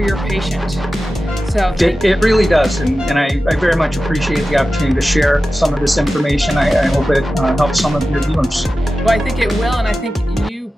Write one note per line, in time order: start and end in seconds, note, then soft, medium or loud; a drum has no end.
0.00 10.49 F3 medium
0.00 10.49 C4 medium
0.08 0.28 F1 loud
0.08 6.92 A#4 medium
0.08 kick loud
0.08 closed hi-hat medium
0.30 0.89 F#1 loud
0.30 cross-stick medium
0.30 closed hi-hat medium
0.51 closed hi-hat medium
0.63 cross-stick medium
0.72 closed hi-hat medium
0.84 cross-stick medium
0.89 1.14 F1 loud
0.94 snare loud
0.94 closed hi-hat medium
1.15 1.78 G#1 loud
1.15 closed hi-hat soft
1.27 1.38 F4 medium
1.27 1.38 C5 medium
1.27 1.38 F5 loud
1.37 closed hi-hat medium
1.48 kick loud
1.58 closed hi-hat medium
1.79 1.89 F1 loud
1.79 kick loud
1.79 closed hi-hat medium
1.91 2.32 F1 loud
2.01 cross-stick medium
2.01 closed hi-hat soft
2.22 closed hi-hat medium
2.34 2.64 F1 medium
2.34 cross-stick medium
2.44 closed hi-hat medium
2.56 cross-stick medium
2.65 3.07 G#1 loud
2.65 snare loud
2.65 closed hi-hat medium
2.77 cross-stick medium
2.87 kick medium
2.87 closed hi-hat soft
2.98 3.10 F4 medium
2.98 3.10 C5 medium
2.98 3.10 F5 loud
3.08 closed hi-hat medium
3.29 kick loud
3.29 closed hi-hat medium
3.51 3.71 F1 loud
3.51 kick loud
3.51 closed hi-hat medium
3.72 4.57 F#1 loud
3.72 cross-stick medium
3.72 closed hi-hat medium
3.94 closed hi-hat medium
4.06 cross-stick medium
4.15 closed hi-hat medium
4.27 cross-stick medium
4.37 snare loud
4.37 closed hi-hat medium
4.58 5.02 G#1 loud
4.58 closed hi-hat soft
4.70 4.81 F4 medium
4.70 4.81 C5 medium
4.70 4.81 F5 loud
4.79 closed hi-hat medium
4.91 kick loud
5.01 5.21 G1 loud
5.01 closed hi-hat medium
5.22 5.32 F1 loud
5.22 kick loud
5.22 closed hi-hat medium
5.34 5.75 F1 loud
5.44 cross-stick medium
5.44 closed hi-hat medium
5.65 closed hi-hat medium
5.77 6.06 F1 medium
5.77 cross-stick medium
5.87 closed hi-hat medium
5.98 cross-stick medium
6.08 snare loud
6.08 closed hi-hat medium
6.20 cross-stick medium
6.29 6.71 D#1 loud
6.29 kick medium
6.29 closed hi-hat medium
6.41 6.52 F4 medium
6.41 6.52 C5 medium
6.41 6.52 F5 loud
6.51 snare medium
6.51 closed hi-hat medium
6.63 snare medium
6.72 6.92 G#1 loud
6.72 kick loud
6.72 snare medium
6.72 closed hi-hat medium
6.84 snare medium
6.94 7.14 F1 loud
6.94 10.49 D#4 medium
6.94 7.00 C5 loud
6.94 kick loud
6.94 closed hi-hat medium
7.06 7.11 F4 medium
7.15 7.99 F#1 loud
7.15 7.22 F4 medium
7.15 cross-stick medium
7.15 closed hi-hat medium
7.27 7.32 F4 medium
7.37 7.43 A#4 medium
7.37 closed hi-hat medium
7.48 7.54 F4 medium
7.48 cross-stick medium
7.58 7.65 F4 medium
7.58 closed hi-hat medium
7.70 7.75 A#4 medium
7.70 cross-stick medium
7.79 7.86 F4 medium
7.79 snare loud
7.79 closed hi-hat medium
7.91 7.97 F4 medium
8.01 8.64 G#1 loud
8.01 8.07 A#4 medium
8.01 closed hi-hat medium
8.13 8.18 F4 medium
8.13 8.24 F4 medium
8.13 8.24 C5 medium
8.13 8.24 F5 loud
8.22 8.29 F4 medium
8.22 closed hi-hat medium
8.34 kick loud
8.44 8.50 F4 medium
8.44 closed hi-hat medium
8.55 8.61 F4 medium
8.65 8.75 F1 loud
8.65 8.72 C5 medium
8.65 kick loud
8.65 closed hi-hat medium
8.77 9.18 F1 loud
8.77 8.82 F4 medium
8.87 8.93 F4 medium
8.87 cross-stick medium
8.87 closed hi-hat medium
8.98 9.04 C#5 medium
9.08 9.15 F4 medium
9.08 closed hi-hat medium
9.20 9.49 F1 loud
9.20 9.25 C#5 medium
9.20 cross-stick medium
9.29 9.36 F4 medium
9.29 closed hi-hat medium
9.41 9.47 D#5 loud
9.41 cross-stick medium
9.51 9.92 G#1 loud
9.51 9.57 F4 medium
9.51 snare loud
9.51 closed hi-hat medium
9.63 9.68 F4 medium
9.63 cross-stick medium
9.72 9.79 C5 loud
9.72 kick medium
9.72 closed hi-hat medium
9.84 9.95 F4 medium
9.84 9.90 F4 medium
9.84 9.95 C5 medium
9.84 9.95 F5 loud
9.94 10.00 F4 medium
9.94 closed hi-hat medium
10.06 10.11 A#4 loud
10.15 10.22 F4 medium
10.15 kick loud
10.15 closed hi-hat medium
10.27 10.32 F4 medium
10.37 10.49 F1 loud
10.37 10.43 F5 loud
10.37 kick loud
10.37 closed hi-hat medium